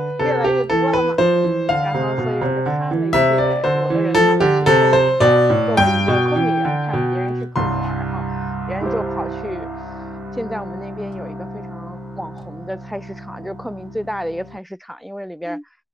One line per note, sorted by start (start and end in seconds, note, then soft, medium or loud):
0.00 0.20 B4 medium
0.19 0.56 C3 medium
0.19 0.45 A4 medium
0.44 0.59 G4 medium
0.70 1.06 E3 medium
0.70 0.92 A4 loud
0.93 1.09 B4 loud
1.18 1.43 F3 medium
1.18 1.69 C5 loud
1.44 1.68 E3 medium
1.69 1.93 D3 medium
1.69 2.42 F5 loud
1.94 2.17 C3 medium
2.18 2.41 B2 medium
2.41 2.65 C3 medium
2.66 2.89 D3 medium
2.91 3.14 E3 medium
3.13 3.50 C3 medium
3.13 3.36 E5 loud
3.38 3.63 D5 medium
3.64 3.88 D3 medium
3.64 4.15 C5 loud
3.90 4.14 E3 medium
4.15 4.39 F3 medium
4.15 4.30 A4 loud
4.40 4.66 D3 medium
4.40 4.56 G4 loud
4.66 5.06 C3 loud
4.66 4.93 A4 loud
4.93 5.17 C5 loud
5.20 5.48 B2 loud
5.20 5.74 D5 loud
5.50 5.77 A2 medium
5.77 6.05 G2 medium
5.77 7.25 G5 loud
6.08 6.34 B2 loud
6.36 6.63 E3 medium
6.65 6.93 D3 medium
6.93 7.39 B2 medium
7.56 11.08 C2 medium
7.56 11.08 G2 medium
7.56 11.07 C6 medium
8.81 12.33 E4 medium
8.81 12.35 G4 medium
8.86 12.37 C5 medium